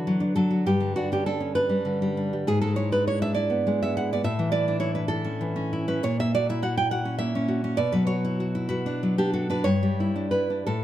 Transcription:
0.00 0.63 D3 medium
0.00 0.23 E3 soft
0.00 0.19 D4 soft
0.00 0.49 F#4 soft
0.00 0.35 B4 medium
0.07 0.35 F#3 medium
0.20 0.66 D4 medium
0.36 0.67 F#3 soft
0.36 0.65 A4 medium
0.50 0.66 F#4 soft
0.66 2.43 G2 medium
0.66 0.95 G4 medium
0.80 1.69 D3 soft
0.96 1.26 D4 medium
0.96 1.12 F#4 medium
1.12 1.39 C#4 soft
1.12 1.26 G4 medium
1.26 1.55 D4 soft
1.26 1.55 A4 medium
1.40 2.31 C#4 soft
1.55 2.16 D4 soft
1.55 2.42 B4 medium
1.69 2.01 G3 soft
1.85 2.46 D3 soft
2.02 2.32 G3 soft
2.17 2.47 D4 soft
2.33 2.47 G3 soft
2.47 4.21 G#2 medium
2.47 2.61 G#4 medium
2.61 3.22 G#3 soft
2.61 2.76 A4 medium
2.76 3.06 E4 soft
2.76 2.91 C#5 medium
2.92 3.21 D4 soft
2.92 3.06 B4 medium
3.07 3.35 E4 soft
3.07 3.21 C#5 medium
3.22 4.12 D4 soft
3.22 3.34 E5 medium
3.35 3.96 E4 soft
3.35 3.79 D5 medium
3.50 3.82 B3 soft
3.67 4.24 G#3 medium
3.83 4.12 B3 soft
3.83 3.96 E5 medium
3.97 4.26 E4 soft
3.97 4.11 F#5 medium
4.13 4.27 B3 soft
4.13 4.24 D5 medium
4.24 5.98 A2 medium
4.24 4.52 E5 medium
4.39 5.27 E3 soft
4.52 4.79 E4 medium
4.52 4.79 D5 medium
4.68 4.95 D4 soft
4.80 5.08 E4 soft
4.80 4.94 C#5 medium
4.95 5.87 D4 soft
4.95 5.08 B4 medium
5.08 5.72 E4 soft
5.08 5.83 A4 medium
5.25 5.55 C#4 soft
5.41 6.02 E3 soft
5.56 5.87 C#4 medium
5.73 6.03 E4 soft
5.88 6.03 C#4 medium
5.88 6.03 B4 medium
6.03 7.74 A#2 medium
6.03 6.18 C#5 medium
6.20 7.06 A#3 soft
6.20 6.33 E5 medium
6.35 6.61 F#4 medium
6.35 6.48 D5 medium
6.49 6.76 E4 soft
6.49 6.63 E5 medium
6.62 6.91 F#4 medium
6.62 6.76 F#5 medium
6.77 7.64 E4 soft
6.77 6.91 G5 medium
6.91 7.47 F#4 medium
6.91 7.18 F#5 medium
7.05 7.34 C#4 soft
7.19 7.78 A#3 medium
7.19 7.75 E5 medium
7.35 7.63 C#4 medium
7.48 7.78 F#4 medium
7.64 7.78 C#4 medium
7.77 9.61 B2 medium
7.77 7.92 D5 loud
7.92 8.85 F#3 medium
7.92 8.06 B4 medium
8.07 8.39 F#4 medium
8.07 8.66 C#5 medium
8.25 8.54 E4 medium
8.40 8.68 F#4 medium
8.55 9.50 E4 soft
8.69 9.32 F#4 medium
8.69 9.15 B4 medium
8.86 9.18 D4 medium
9.03 9.66 F#3 medium
9.18 9.48 D4 medium
9.18 9.33 G4 medium
9.33 9.65 F#4 soft
9.33 9.49 A4 medium
9.50 9.65 D4 medium
9.50 9.66 B4 medium
9.64 10.62 G2 medium
9.64 10.27 C#5 medium
9.83 10.65 G3 soft
10.00 10.31 E4 medium
10.16 10.49 D4 soft
10.31 10.65 E4 soft
10.31 10.64 B4 medium
10.50 10.66 D4 soft
10.67 10.84 A2 medium
10.67 10.83 A4 medium

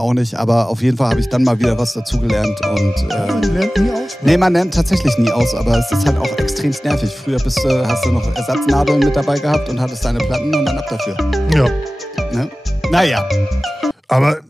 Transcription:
1.11 1.25 G1 medium
1.11 1.30 G4 medium
1.11 kick loud
1.11 shaker soft
1.31 tabla tin medium
1.31 shaker soft
1.45 shaker medium
1.64 1.77 D5 medium
1.64 kick medium
1.64 tabla tin soft
1.64 shaker soft
1.79 shaker soft
1.98 tabla tin soft
2.11 2.24 G1 loud
2.11 shaker medium
2.30 2.43 C5 medium
2.30 kick medium
2.30 tabla ge medium
2.30 shaker soft
2.44 2.61 D5 medium
2.44 shaker soft
2.63 2.75 D5 loud
2.63 tabla na medium
2.63 tabla tin soft
2.63 tabla ge medium
2.63 shaker soft
2.77 2.90 G2 medium
2.77 2.95 C5 medium
2.77 shaker medium
2.96 3.05 C2 medium
2.96 tabla tin soft
2.96 shaker soft
3.10 3.27 F5 medium
3.10 shaker soft
3.29 3.41 D4 medium
3.29 tabla na medium
3.29 shaker soft
3.43 3.55 F1 medium
3.43 3.61 G4 medium
3.43 shaker medium
3.62 3.75 C5 medium
3.62 shaker soft
3.75 3.88 G1 loud
3.75 3.94 G4 medium
3.75 shaker soft
3.95 tabla tin medium
3.95 shaker soft
4.09 shaker medium
4.27 4.41 D5 loud
4.27 kick medium
4.27 tabla na soft
4.27 tabla tin soft
4.27 shaker soft
4.42 shaker soft
4.61 tabla tin soft
4.61 shaker soft
4.74 4.87 G1 loud
4.74 shaker medium
4.93 5.07 C5 medium
4.93 kick loud
4.93 tabla ge medium
4.93 shaker soft
5.07 5.25 D5 medium
5.07 shaker soft
5.27 5.39 D5 loud
5.27 shaker soft
5.40 5.59 C5 medium
5.40 kick loud
5.40 shaker medium
5.59 5.80 G1 medium
5.59 tabla tin soft
5.59 shaker soft
5.74 5.91 F5 medium
5.74 shaker soft
5.92 6.02 G2 medium
5.92 6.05 D4 medium
5.92 tabla na medium
5.92 shaker soft
6.06 6.19 D2 medium
6.06 6.24 G4 medium
6.06 tabla tin medium
6.06 shaker medium
6.25 6.38 C5 loud
6.25 shaker soft
6.38 6.52 F1 medium
6.38 6.57 G4 loud
6.38 kick loud
6.38 shaker soft
6.58 tabla tin medium
6.58 shaker soft
6.73 shaker medium
6.90 7.04 D5 medium
6.90 kick loud
6.90 tabla tin soft
6.90 shaker soft
7.06 shaker soft
7.24 tabla tin soft
7.38 7.51 F1 loud
7.38 shaker medium
7.57 7.70 C5 loud
7.57 kick loud
7.57 tabla ge medium
7.57 shaker soft
7.70 7.88 D5 loud
7.70 shaker soft
7.89 8.02 D5 loud
7.89 tabla na medium
7.89 tabla tin soft
7.89 tabla ge medium
7.89 shaker soft
8.03 8.17 F2 medium
8.03 8.22 C5 medium
8.03 shaker medium
8.23 8.32 A1 medium
8.23 tabla tin soft
8.23 shaker soft
8.36 8.54 F5 medium
8.36 shaker soft
8.55 8.68 D4 medium
8.55 tabla na medium
8.55 shaker soft
8.69 8.83 C2 loud
8.69 8.88 G4 medium
8.69 shaker medium
8.88 9.02 C5 loud
8.88 shaker soft
9.02 9.15 F1 medium
9.02 9.21 G4 loud
9.02 shaker soft
9.22 tabla tin soft
9.22 shaker soft
9.36 shaker medium
9.54 9.68 D5 medium
9.54 kick medium
9.54 tabla na soft
9.54 tabla tin soft
9.54 shaker soft
9.69 shaker soft
9.88 tabla tin soft
9.88 shaker soft
10.01 10.14 F1 medium
10.01 shaker medium
10.20 10.34 C5 medium
10.20 kick medium
10.20 tabla ge medium
10.20 shaker soft
10.34 10.52 D5 loud
10.34 shaker soft
10.53 10.66 D5 loud
10.53 shaker soft
10.67 10.84 F5 medium
10.67 kick loud
10.67 shaker medium
10.86 tabla na medium
10.86 tabla tin medium
10.86 shaker soft
11.00 11.17 D5 medium
11.00 shaker soft
11.19 11.59 C2 medium
11.19 11.32 D4 medium
11.19 tabla na medium
11.19 shaker soft
11.33 11.51 G4 loud
11.33 tabla na soft
11.33 tabla tin medium
11.33 shaker medium
11.52 11.66 A4 medium
11.52 shaker soft
11.66 11.79 G1 medium
11.66 11.85 G4 medium
11.66 kick loud
11.66 shaker soft
11.85 tabla tin medium
11.85 shaker soft
12.00 shaker medium
12.18 12.32 D5 medium
12.18 kick medium
12.18 tabla tin soft
12.18 shaker soft
12.33 shaker soft
12.52 tabla tin soft
12.65 12.78 G1 loud
12.65 shaker medium
12.84 12.98 C5 medium
12.84 kick medium
12.84 tabla ge medium
12.84 shaker soft
12.97 13.15 D5 medium
12.97 snare medium
12.97 shaker soft
13.17 13.30 D5 loud
13.17 tabla na medium
13.17 tabla tin soft
13.17 tabla ge medium
13.17 shaker soft
13.30 13.44 G2 medium
13.30 13.49 C5 medium
13.30 shaker medium
13.51 13.60 C2 medium
13.51 tabla tin soft
13.51 shaker soft
13.64 13.81 F5 medium
13.64 shaker soft
13.83 13.91 D4 medium
13.83 tabla na medium
13.83 shaker soft

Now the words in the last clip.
auch nicht. Aber auf jeden Fall habe ich dann mal wieder was dazugelernt. Und, ähm, man lernt nie aus. Ne? Nee, man lernt tatsächlich nie aus. Aber es ist halt auch extremst nervig. Früher bist, äh, hast du noch Ersatznadeln mit dabei gehabt und hattest deine Platten und dann ab dafür. Ja. Ne? Naja, aber